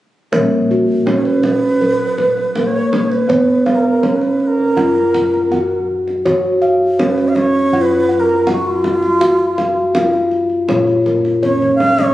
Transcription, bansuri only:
1.15 1.23 C#5 medium
1.22 2.68 B4 loud
2.67 3.13 C#5 medium
3.11 3.76 B4 medium
3.75 4.18 A#4 medium
4.17 4.49 B4 medium
4.47 5.86 A#4 medium
7.08 7.30 B4 medium
7.28 7.37 F5 medium
7.35 7.83 C#5 loud
7.82 8.21 B4 loud
8.20 8.51 A#4 medium
8.52 8.69 F#4 medium
8.67 10.12 F4 medium
11.43 11.74 C#5 medium
11.75 12.05 F5 loud
12.04 12.13 C#5 medium

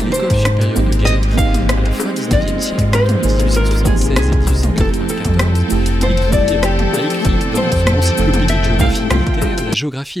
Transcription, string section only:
0.00 4.74 G#3 medium
0.00 4.74 C4 medium
0.00 2.27 G4 medium
2.30 4.75 F4 medium
4.78 9.69 F3 medium
4.78 9.69 C4 medium
4.78 9.69 A4 loud
4.78 9.74 G5 medium

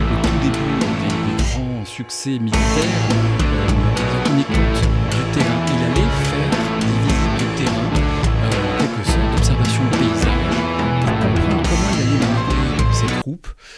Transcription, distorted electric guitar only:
0.00 0.22 A2 medium
0.00 0.11 E3 medium
0.08 0.25 A3 medium
0.12 0.24 E3 soft
0.23 0.80 A2 medium
0.23 0.69 E3 medium
0.23 0.64 A3 loud
0.66 0.85 A3 medium
0.70 0.82 E3 medium
0.82 1.07 A2 medium
0.82 1.09 E3 loud
0.86 1.12 A3 loud
1.08 1.36 A2 medium
1.08 1.23 E3 medium
1.13 1.22 A3 medium
1.23 muted distorted electric guitar stroke medium
2.52 2.80 A2 medium
2.52 2.81 A3 loud
2.82 3.04 A2 medium
3.08 3.32 A2 medium
3.40 3.67 D3 medium
3.40 3.67 D4 loud
3.67 3.90 A2 medium
3.95 4.23 B2 medium
3.95 4.23 B3 loud
4.23 muted distorted electric guitar stroke medium
4.49 4.78 A2 medium
4.49 4.79 A3 loud
4.79 5.03 A2 medium
5.08 5.31 A2 medium
5.36 5.92 E3 loud
5.36 5.94 E4 loud
5.93 6.49 C#3 medium
5.93 6.50 C#4 medium
6.50 6.78 A2 medium
6.50 6.79 A3 loud
6.79 7.02 A2 medium
7.07 7.34 A2 medium
7.07 7.35 A3 loud
7.36 7.59 A2 medium
7.64 7.87 A2 medium
7.92 8.20 D3 medium
7.92 8.21 D4 loud
8.22 8.45 A2 medium
8.49 8.77 B2 medium
8.49 8.79 B3 loud
8.78 muted distorted electric guitar stroke medium
9.06 9.34 A2 loud
9.06 9.35 A3 loud
9.36 9.59 A2 medium
9.65 9.87 A2 medium
9.91 10.20 E3 medium
9.91 10.20 E4 loud
10.21 11.06 E3 medium
10.21 11.07 E4 loud
11.06 11.34 A2 loud
11.06 11.35 A3 loud
11.34 11.62 E3 medium
11.34 11.63 E4 medium
11.62 11.91 A2 medium
11.62 11.92 A3 loud
11.92 12.16 A2 medium
12.19 12.43 A2 medium
12.48 12.76 D3 medium
12.48 12.78 D4 medium
12.76 13.00 A2 medium
13.04 13.22 B2 medium
13.04 13.22 B3 medium

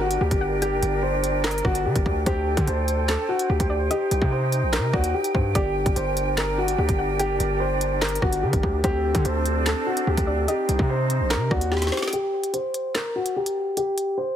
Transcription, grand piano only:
0.01 0.20 F#4 medium
0.21 0.60 G4 medium
0.62 1.01 G4 loud
1.03 1.41 C5 medium
1.44 1.64 A#4 medium
1.65 1.84 F#4 medium
1.85 2.24 G4 medium
2.27 2.65 G4 loud
2.68 3.06 C5 medium
3.09 3.28 A4 medium
3.29 3.48 F#4 medium
3.50 3.88 G4 medium
3.91 4.29 G4 loud
4.32 4.71 C5 medium
4.73 4.92 A#4 medium
4.93 5.13 F#4 medium
5.14 5.53 G4 medium
5.56 5.94 G4 loud
5.96 6.35 C5 medium
6.37 6.57 A#4 medium
6.58 6.77 F#4 medium
6.79 7.17 G4 medium
7.19 7.58 G4 loud
7.60 7.99 C5 medium
8.02 8.21 A#4 medium
8.22 8.42 F#4 medium
8.43 8.81 G4 medium
8.84 9.23 G4 loud
9.25 9.64 C5 medium
9.67 9.86 A4 medium
9.86 10.06 F#4 medium
10.07 10.46 G4 medium
10.48 10.87 G4 medium
10.90 11.28 C5 medium
11.30 11.50 A#4 medium
11.51 11.70 F#4 medium
11.72 12.10 G4 medium
12.13 12.52 G4 loud
12.53 12.92 C5 medium
12.95 13.14 A#4 medium
13.16 13.35 F#4 medium
13.36 13.75 G4 medium
13.77 14.16 G4 loud
14.18 14.36 C5 medium

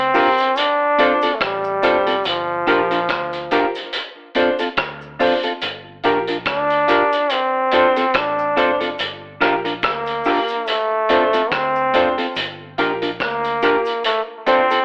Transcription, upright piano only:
0.14 0.30 F4 medium
0.14 0.30 G4 medium
0.14 0.30 A#4 loud
0.99 1.14 D4 medium
0.99 1.15 F4 medium
0.99 1.15 C5 loud
1.82 1.98 D4 medium
1.82 1.98 F4 medium
1.82 1.99 C5 loud
2.67 2.83 F4 medium
2.67 2.83 G4 medium
2.67 2.83 A#4 loud
3.51 3.67 F4 medium
3.51 3.67 G4 medium
3.51 3.68 A#4 loud
4.35 4.51 D4 medium
4.35 4.51 F4 medium
4.35 4.52 C5 medium
5.19 5.35 D4 medium
5.19 5.35 F4 medium
5.19 5.36 C5 loud
6.04 6.20 F4 medium
6.04 6.20 G4 medium
6.04 6.20 A#4 loud
6.88 7.04 F4 medium
6.88 7.04 G4 medium
6.88 7.04 A#4 medium
7.72 7.88 D4 medium
7.72 7.88 F4 medium
7.72 7.88 C5 loud
8.56 8.72 D4 medium
8.56 8.73 F4 medium
8.56 8.73 C5 loud
9.41 9.57 F4 medium
9.41 9.57 G4 medium
9.41 9.57 A#4 loud
10.25 10.41 F4 medium
10.25 10.41 G4 medium
10.25 10.42 A#4 medium
11.09 11.25 D4 medium
11.09 11.25 F4 medium
11.09 11.26 C5 loud
11.94 12.09 D4 medium
11.94 12.10 F4 medium
11.94 12.10 C5 loud
12.78 12.94 F4 medium
12.78 12.94 G4 medium
12.78 12.94 A#4 loud
13.63 13.78 F4 medium
13.63 13.78 G4 medium
13.63 13.79 A#4 loud
14.47 14.62 D4 medium
14.47 14.62 F4 medium
14.47 14.63 C5 loud

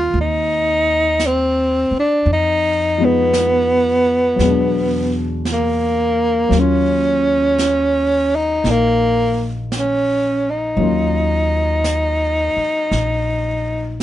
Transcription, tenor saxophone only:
0.00 0.15 F4 medium
0.20 1.28 D#4 medium
1.27 1.95 C4 medium
1.99 2.29 D4 medium
2.33 3.07 D#4 medium
3.05 5.31 B3 medium
5.53 6.61 A#3 medium
6.59 8.37 C#4 medium
8.35 8.72 D#4 medium
8.71 9.56 A#3 medium
9.78 10.52 C#4 medium
10.50 14.03 D#4 medium

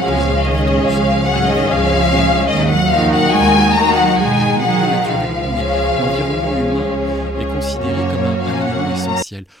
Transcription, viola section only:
0.03 0.43 G#3 medium
0.03 0.43 C#4 medium
0.45 1.25 G#3 medium
0.45 1.25 C#4 medium
1.27 2.06 G#3 medium
1.27 2.06 C#4 medium
2.08 2.48 G#3 medium
2.08 2.48 C#4 medium
2.91 3.74 D#3 medium
2.91 3.74 D#4 medium
3.75 4.17 D#3 medium
3.75 4.18 D#4 medium
4.19 4.62 D#3 medium
4.19 4.62 D#4 medium
4.65 5.08 D#3 medium
4.65 5.08 D#4 medium
5.54 6.40 G#3 medium
5.54 6.40 C#4 medium
6.43 7.30 G#3 soft
6.43 7.30 C#4 medium
7.32 7.75 G#3 soft
7.32 7.75 C#4 medium
7.76 8.19 A#3 medium
7.76 8.19 C#4 soft
8.22 9.06 A#3 medium
8.22 9.06 C#4 medium
9.08 9.22 A#3 medium
9.08 9.22 C#4 medium

